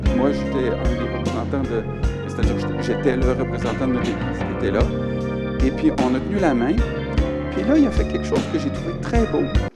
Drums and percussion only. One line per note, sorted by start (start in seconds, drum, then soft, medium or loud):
0.06 kick loud
0.06 closed hi-hat medium
0.45 closed hi-hat soft
0.85 kick medium
0.85 closed hi-hat medium
1.25 snare medium
1.25 closed hi-hat medium
1.64 closed hi-hat soft
2.03 kick medium
2.03 closed hi-hat medium
2.43 kick loud
2.43 closed hi-hat medium
2.83 closed hi-hat soft
3.22 kick medium
3.22 closed hi-hat medium
3.64 snare soft
4.03 snare medium
4.21 mid tom medium
4.41 floor tom medium
4.81 kick loud
4.81 closed hi-hat medium
5.20 closed hi-hat soft
5.59 kick medium
5.59 closed hi-hat medium
5.99 snare loud
5.99 clap medium
5.99 closed hi-hat medium
6.38 closed hi-hat medium
6.78 kick medium
6.78 closed hi-hat medium
7.18 kick loud
7.18 closed hi-hat medium
7.57 closed hi-hat soft
7.97 kick medium
7.97 closed hi-hat medium
8.36 snare loud
8.36 clap medium
8.36 closed hi-hat medium
8.76 closed hi-hat soft
9.15 kick medium
9.15 closed hi-hat medium
9.55 kick loud
9.55 closed hi-hat medium